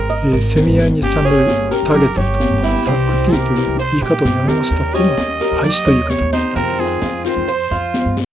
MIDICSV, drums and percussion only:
0, 0, Header, 1, 2, 480
1, 0, Start_track
1, 0, Key_signature, -4, "minor"
1, 0, Tempo, 461538
1, 1063, Time_signature, 4, 2, 24, 8
1, 8578, End_track
2, 0, Start_track
2, 0, Title_t, "Drums"
2, 103, Note_on_c, 9, 63, 35
2, 103, Note_on_c, 9, 74, 64
2, 105, Note_on_c, 9, 70, 67
2, 207, Note_off_c, 9, 63, 0
2, 207, Note_off_c, 9, 74, 0
2, 209, Note_off_c, 9, 70, 0
2, 343, Note_on_c, 9, 63, 35
2, 344, Note_on_c, 9, 70, 58
2, 447, Note_off_c, 9, 63, 0
2, 448, Note_off_c, 9, 70, 0
2, 582, Note_on_c, 9, 63, 93
2, 584, Note_on_c, 9, 73, 73
2, 585, Note_on_c, 9, 70, 58
2, 686, Note_off_c, 9, 63, 0
2, 688, Note_off_c, 9, 73, 0
2, 689, Note_off_c, 9, 70, 0
2, 820, Note_on_c, 9, 63, 82
2, 825, Note_on_c, 9, 73, 68
2, 827, Note_on_c, 9, 70, 32
2, 924, Note_off_c, 9, 63, 0
2, 929, Note_off_c, 9, 73, 0
2, 931, Note_off_c, 9, 70, 0
2, 1063, Note_on_c, 9, 63, 38
2, 1065, Note_on_c, 9, 70, 67
2, 1066, Note_on_c, 9, 74, 73
2, 1167, Note_off_c, 9, 63, 0
2, 1169, Note_off_c, 9, 70, 0
2, 1170, Note_off_c, 9, 74, 0
2, 1303, Note_on_c, 9, 63, 36
2, 1407, Note_off_c, 9, 63, 0
2, 1540, Note_on_c, 9, 63, 87
2, 1543, Note_on_c, 9, 73, 59
2, 1545, Note_on_c, 9, 70, 69
2, 1644, Note_off_c, 9, 63, 0
2, 1647, Note_off_c, 9, 73, 0
2, 1649, Note_off_c, 9, 70, 0
2, 1783, Note_on_c, 9, 63, 34
2, 1785, Note_on_c, 9, 70, 30
2, 1785, Note_on_c, 9, 73, 70
2, 1887, Note_off_c, 9, 63, 0
2, 1889, Note_off_c, 9, 70, 0
2, 1889, Note_off_c, 9, 73, 0
2, 2021, Note_on_c, 9, 63, 34
2, 2021, Note_on_c, 9, 64, 90
2, 2021, Note_on_c, 9, 74, 60
2, 2022, Note_on_c, 9, 70, 70
2, 2125, Note_off_c, 9, 63, 0
2, 2125, Note_off_c, 9, 64, 0
2, 2125, Note_off_c, 9, 74, 0
2, 2126, Note_off_c, 9, 70, 0
2, 2261, Note_on_c, 9, 63, 33
2, 2261, Note_on_c, 9, 64, 62
2, 2365, Note_off_c, 9, 63, 0
2, 2365, Note_off_c, 9, 64, 0
2, 2496, Note_on_c, 9, 63, 81
2, 2502, Note_on_c, 9, 70, 66
2, 2502, Note_on_c, 9, 73, 75
2, 2600, Note_off_c, 9, 63, 0
2, 2606, Note_off_c, 9, 70, 0
2, 2606, Note_off_c, 9, 73, 0
2, 2740, Note_on_c, 9, 63, 70
2, 2740, Note_on_c, 9, 73, 75
2, 2742, Note_on_c, 9, 70, 30
2, 2844, Note_off_c, 9, 63, 0
2, 2844, Note_off_c, 9, 73, 0
2, 2846, Note_off_c, 9, 70, 0
2, 2977, Note_on_c, 9, 74, 69
2, 2980, Note_on_c, 9, 70, 69
2, 2982, Note_on_c, 9, 63, 39
2, 3081, Note_off_c, 9, 74, 0
2, 3084, Note_off_c, 9, 70, 0
2, 3086, Note_off_c, 9, 63, 0
2, 3224, Note_on_c, 9, 63, 34
2, 3328, Note_off_c, 9, 63, 0
2, 3458, Note_on_c, 9, 63, 95
2, 3462, Note_on_c, 9, 73, 66
2, 3464, Note_on_c, 9, 70, 76
2, 3562, Note_off_c, 9, 63, 0
2, 3566, Note_off_c, 9, 73, 0
2, 3568, Note_off_c, 9, 70, 0
2, 3701, Note_on_c, 9, 63, 33
2, 3704, Note_on_c, 9, 73, 67
2, 3706, Note_on_c, 9, 70, 28
2, 3805, Note_off_c, 9, 63, 0
2, 3808, Note_off_c, 9, 73, 0
2, 3810, Note_off_c, 9, 70, 0
2, 3940, Note_on_c, 9, 74, 67
2, 3943, Note_on_c, 9, 63, 31
2, 3946, Note_on_c, 9, 70, 65
2, 4044, Note_off_c, 9, 74, 0
2, 4047, Note_off_c, 9, 63, 0
2, 4050, Note_off_c, 9, 70, 0
2, 4184, Note_on_c, 9, 63, 36
2, 4288, Note_off_c, 9, 63, 0
2, 4420, Note_on_c, 9, 73, 73
2, 4421, Note_on_c, 9, 63, 87
2, 4426, Note_on_c, 9, 70, 66
2, 4524, Note_off_c, 9, 73, 0
2, 4525, Note_off_c, 9, 63, 0
2, 4530, Note_off_c, 9, 70, 0
2, 4661, Note_on_c, 9, 63, 78
2, 4663, Note_on_c, 9, 73, 69
2, 4668, Note_on_c, 9, 70, 29
2, 4765, Note_off_c, 9, 63, 0
2, 4767, Note_off_c, 9, 73, 0
2, 4772, Note_off_c, 9, 70, 0
2, 4904, Note_on_c, 9, 74, 68
2, 4906, Note_on_c, 9, 63, 35
2, 4906, Note_on_c, 9, 70, 74
2, 5008, Note_off_c, 9, 74, 0
2, 5010, Note_off_c, 9, 63, 0
2, 5010, Note_off_c, 9, 70, 0
2, 5147, Note_on_c, 9, 63, 33
2, 5147, Note_on_c, 9, 70, 66
2, 5251, Note_off_c, 9, 63, 0
2, 5251, Note_off_c, 9, 70, 0
2, 5382, Note_on_c, 9, 73, 62
2, 5384, Note_on_c, 9, 63, 87
2, 5385, Note_on_c, 9, 70, 65
2, 5486, Note_off_c, 9, 73, 0
2, 5488, Note_off_c, 9, 63, 0
2, 5489, Note_off_c, 9, 70, 0
2, 5618, Note_on_c, 9, 73, 71
2, 5625, Note_on_c, 9, 63, 37
2, 5626, Note_on_c, 9, 70, 32
2, 5722, Note_off_c, 9, 73, 0
2, 5729, Note_off_c, 9, 63, 0
2, 5730, Note_off_c, 9, 70, 0
2, 5860, Note_on_c, 9, 74, 58
2, 5866, Note_on_c, 9, 70, 74
2, 5868, Note_on_c, 9, 63, 33
2, 5868, Note_on_c, 9, 64, 80
2, 5964, Note_off_c, 9, 74, 0
2, 5970, Note_off_c, 9, 70, 0
2, 5972, Note_off_c, 9, 63, 0
2, 5972, Note_off_c, 9, 64, 0
2, 6104, Note_on_c, 9, 70, 62
2, 6107, Note_on_c, 9, 63, 35
2, 6107, Note_on_c, 9, 64, 62
2, 6208, Note_off_c, 9, 70, 0
2, 6211, Note_off_c, 9, 63, 0
2, 6211, Note_off_c, 9, 64, 0
2, 6342, Note_on_c, 9, 73, 73
2, 6343, Note_on_c, 9, 70, 64
2, 6346, Note_on_c, 9, 63, 91
2, 6446, Note_off_c, 9, 73, 0
2, 6447, Note_off_c, 9, 70, 0
2, 6450, Note_off_c, 9, 63, 0
2, 6580, Note_on_c, 9, 73, 68
2, 6581, Note_on_c, 9, 70, 31
2, 6585, Note_on_c, 9, 63, 68
2, 6684, Note_off_c, 9, 73, 0
2, 6685, Note_off_c, 9, 70, 0
2, 6689, Note_off_c, 9, 63, 0
2, 6819, Note_on_c, 9, 74, 66
2, 6824, Note_on_c, 9, 70, 67
2, 6825, Note_on_c, 9, 63, 37
2, 6923, Note_off_c, 9, 74, 0
2, 6928, Note_off_c, 9, 70, 0
2, 6929, Note_off_c, 9, 63, 0
2, 7062, Note_on_c, 9, 63, 34
2, 7166, Note_off_c, 9, 63, 0
2, 7298, Note_on_c, 9, 73, 65
2, 7300, Note_on_c, 9, 63, 83
2, 7300, Note_on_c, 9, 70, 76
2, 7402, Note_off_c, 9, 73, 0
2, 7404, Note_off_c, 9, 63, 0
2, 7404, Note_off_c, 9, 70, 0
2, 7538, Note_on_c, 9, 73, 77
2, 7540, Note_on_c, 9, 63, 34
2, 7545, Note_on_c, 9, 70, 28
2, 7642, Note_off_c, 9, 73, 0
2, 7644, Note_off_c, 9, 63, 0
2, 7649, Note_off_c, 9, 70, 0
2, 7778, Note_on_c, 9, 74, 71
2, 7783, Note_on_c, 9, 63, 34
2, 7783, Note_on_c, 9, 70, 73
2, 7882, Note_off_c, 9, 74, 0
2, 7887, Note_off_c, 9, 63, 0
2, 7887, Note_off_c, 9, 70, 0
2, 8019, Note_on_c, 9, 63, 35
2, 8123, Note_off_c, 9, 63, 0
2, 8258, Note_on_c, 9, 73, 75
2, 8259, Note_on_c, 9, 63, 96
2, 8260, Note_on_c, 9, 70, 68
2, 8362, Note_off_c, 9, 73, 0
2, 8363, Note_off_c, 9, 63, 0
2, 8364, Note_off_c, 9, 70, 0
2, 8497, Note_on_c, 9, 73, 70
2, 8498, Note_on_c, 9, 63, 92
2, 8505, Note_on_c, 9, 70, 32
2, 8578, Note_off_c, 9, 63, 0
2, 8578, Note_off_c, 9, 70, 0
2, 8578, Note_off_c, 9, 73, 0
2, 8578, End_track
0, 0, End_of_file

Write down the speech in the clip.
えー、セミアニュースチャンネルターゲテッドっていう SAC-T という言い方をやめましたっていうのが廃止という方になっています。